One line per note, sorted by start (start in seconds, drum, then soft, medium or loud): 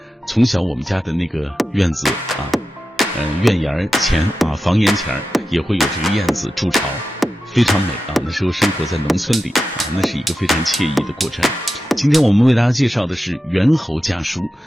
1.60 kick loud
2.06 kick loud
2.06 clap loud
2.30 clap soft
2.54 kick loud
3.00 kick loud
3.00 clap loud
3.47 kick loud
3.94 kick loud
3.94 clap loud
4.41 kick loud
4.88 kick loud
4.88 clap loud
5.35 kick loud
5.81 kick loud
5.81 clap loud
6.05 clap soft
6.29 kick loud
6.75 kick loud
6.75 clap loud
7.22 kick loud
7.69 kick loud
7.69 clap loud
8.16 kick loud
8.63 kick loud
8.63 clap loud
9.10 kick loud
9.33 open hi-hat loud
9.56 kick loud
9.56 clap loud
9.80 clap soft
9.80 open hi-hat medium
10.04 kick loud
10.27 open hi-hat medium
10.50 kick loud
10.50 clap loud
10.74 open hi-hat loud
10.97 kick loud
11.21 open hi-hat loud
11.44 kick loud
11.44 clap loud
11.68 open hi-hat medium
11.91 kick loud
12.14 open hi-hat medium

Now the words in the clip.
从小我们家的那个院子啊，嗯，院檐前啊，房檐前也会有这个燕子筑巢。非常美啊！那时候生活在农村里啊，那是一个非常惬意的过程。今天我们为大家介绍的是《猿猴家书》